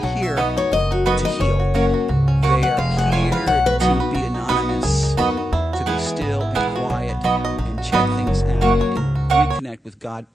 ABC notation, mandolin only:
X:1
M:4/4
L:1/16
Q:"Swing" 1/4=175
K:B
V:1 name="Mandolin"
z4 [B,Fdb] z6 z [B,Fdb] z3 | z4 [A,Fcf] z6 z [A,Fcf] z3 | z4 [C^Ecg] z6 z [B,Fdb] z3 | z4 [B,Fdb] z6 z [B,Fdb] z3 |
z4 [B,EBg] z6 z [B,EBg] z3 | z4 [B,Fdb] z6 z [B,Fdb] z3 | z4 [A,Fcf] z6 z [A,Fcf] z3 |]